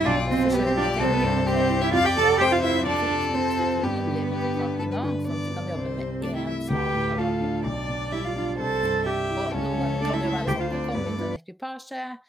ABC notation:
X:1
M:4/4
L:1/16
Q:1/4=127
K:Gmix
V:1 name="Violin"
d2 c2 B c d2 c B c2 c3 e | f g a2 g f e2 d4 c4 | B12 z4 | c4 d e e2 g4 f4 |
d4 e f f2 a4 g4 | ^c4 d e e2 g f d2 B A B2 |]
V:2 name="Violin"
F4 G4 A4 G4 | d4 c4 A8 | G4 G4 A B B2 d4 | z8 B4 A4 |
d8 c4 e4 | A8 c4 d4 |]
V:3 name="Cello"
D2 C2 B, C D2 C B, C2 C3 E | F G A2 G F E2 D4 C4 | B,12 z4 | C4 D E E2 G4 F4 |
D4 E F F2 A4 G4 | ^C4 D E E2 G F D2 B, A, B,2 |]
V:4 name="Grand piano" clef=bass
B,,,2 B,,2 G,2 F2 C,,2 G,,2 C2 E2 | F,,2 C,2 C2 F2 F,,2 C,2 C2 F2 | G,,2 D,2 B,2 D2 G,,2 D,2 B,2 D2 | C,,2 C,2 A,2 E2 D,,2 A,,2 A,2 D2 |
B,,,2 B,,2 G,2 D2 C,,2 G,,2 G,2 E2 | ^C,,2 ^C,2 A,2 E2 D,,2 [=CF]2 G,,2 [DF]2 |]